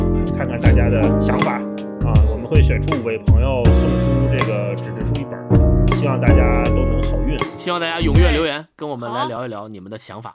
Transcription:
Already playing: F1 F3 D#4 G4 A4 D5
0.26 F1, shaker
0.64 G#1 G#3 D#4 G4 A#4 C5, kick, closed hi-hat
1.00 G#3 D#4 G4 A#4 D5, cross-stick, shaker
1.10 D#5
1.39 cross-stick, closed hi-hat
1.78 closed hi-hat, shaker
2.01 G1
2.15 kick, closed hi-hat
2.55 G1, kick, closed hi-hat, shaker
2.88 closed hi-hat
2.92 cross-stick
3.26 G#1, kick, shaker
3.65 B1 B2 F#3 D#4 F4 A#4 C#5, kick, closed hi-hat, crash
4.03 shaker
4.39 cross-stick, closed hi-hat, tambourine
4.77 shaker
5.00 A#1
5.15 closed hi-hat
5.50 B2 F#3 D#4 F4 A#4 D5
5.55 F#1, kick, shaker
5.60 D#5
5.88 closed hi-hat, tambourine
5.92 cross-stick
6.26 F1 F3 D#4 G#4 A4 C#5, kick, shaker
6.65 F1, closed hi-hat
7.03 cross-stick, shaker
7.39 cross-stick, closed hi-hat, tambourine
7.77 shaker
8.01 F1
8.15 kick, closed hi-hat

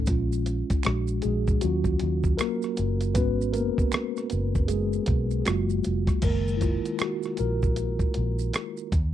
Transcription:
0.06 A#1 G#3 C#4 F4, kick, closed hi-hat, maracas
0.32 maracas
0.46 closed hi-hat, maracas
0.70 kick, closed hi-hat, maracas
0.83 A#1 G#3 D4 F#4, finger snap, cross-stick, closed hi-hat, maracas
1.07 maracas
1.22 A#1 G#3 G#4, closed hi-hat, maracas
1.47 kick, maracas
1.61 D#2 F#3 C#4 F4 F#4, closed hi-hat, maracas
1.84 kick, maracas
1.99 D#2, closed hi-hat
2.24 kick, maracas
2.37 A#3 A#4, finger snap, cross-stick, closed hi-hat, maracas
2.62 cross-stick, maracas
2.77 F#1, closed hi-hat, maracas
3.01 closed hi-hat, maracas
3.14 G#1 G#3 B3 C#4 F#4 B4, kick, closed hi-hat, maracas
3.41 maracas
3.53 A#3 A#4, closed hi-hat, maracas
3.78 kick, maracas
3.92 finger snap, cross-stick, closed hi-hat, maracas
4.17 cross-stick, maracas
4.30 F#1, closed hi-hat, maracas
4.55 kick, maracas
4.68 G#3 G#4, closed hi-hat, maracas
4.93 maracas
5.06 B1, kick, closed hi-hat
5.31 maracas
5.41 G#4
5.45 F#1 F#3 G#3 A#3 F4 F#4, finger snap, cross-stick, closed hi-hat, maracas
5.70 maracas
5.84 F1, closed hi-hat, maracas
6.07 kick, cross-stick, closed hi-hat, maracas
6.22 F#1 D#3 G#3 A#3 A#4, kick, closed hi-hat, crash, maracas
6.48 maracas
6.57 E4, closed hi-hat
6.62 F4, kick, maracas
6.85 closed hi-hat, maracas
6.99 F#4, finger snap, cross-stick, closed hi-hat, maracas
7.23 cross-stick, maracas
7.37 A#1 A#4, closed hi-hat, maracas
7.63 kick, maracas
7.76 closed hi-hat, maracas
7.99 kick, maracas
8.14 A#1, closed hi-hat
8.39 maracas
8.53 finger snap, cross-stick, closed hi-hat, maracas
8.77 maracas
8.92 D#2, kick, closed hi-hat, maracas

